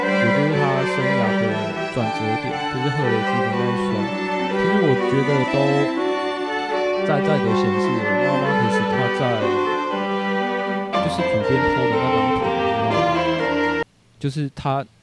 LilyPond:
<<
  \new Staff \with { instrumentName = "Violin" } { \time 2/4 \key g \major \tempo 4 = 122 g''8 g''8 a''8 a''8 | g''8 g''8 g''8 g''8 | a''8 a''8 a''8 a''8 | g''4 a''4~ |
a''4 b''4 | b''4 a''4 | a''4. r8 | r8 g''8 a''8 a''8 |
r8 a''8 d''8 d''8 | d''4 d''4 | d''4. r8 | \key f \major a''8 a''8 a''8 a''8 |
bes''8 bes''8 bes''8 bes''8 | c'''8 c'''8 c'''8 c'''8 | }
  \new Staff \with { instrumentName = "Violin" } { \time 2/4 \key g \major d''8 d''8 d''8 d''8 | d''8 d''8 e''8 e''8 | g''8 g''8 fis''8 fis''8 | b'8 c''8 b'4 |
a'4 b'4 | d''4 e''8 e''8 | d''4 fis''8 d''8 | r8 b'8 c''8 c''8 |
r8 c''8 b'8 b'8 | b'4 c''4 | b'4. r8 | \key f \major f'8 e'8 d'4 |
c'4 bes4 | f'8 e'8 d'4 | }
  \new Staff \with { instrumentName = "Cello" } { \time 2/4 \key g \major c''8 b'8 a'8 c''8 | b'8 g'8 a'8 g'8 | d'4 a'4 | g'4 fis'8. e'16 |
d'8. c'16 g'4 | fis'8 d'8 e'4 | fis'4 a'8 fis'8 | g'4 fis'8. e'16 |
d'8. c'16 a'4 | g'4 fis'8 a'8 | g'4. r8 | \key f \major f,4 f,4 |
f,4 f,4 | e,4 e,4 | }
  \new Staff \with { instrumentName = "Viola" } { \clef bass \time 2/4 \key g \major g4 fis4 | g4 e4 | d4 d4 | g4 g4 |
fis4 g4 | b4 c'4 | d'4. r8 | g4 g4 |
fis4 g4 | b4 d'4 | g4 b8 g8 | \key f \major d''8 c''8 bes'4 |
a'4 g'4 | d''8 c''8 bes'4 | }
>>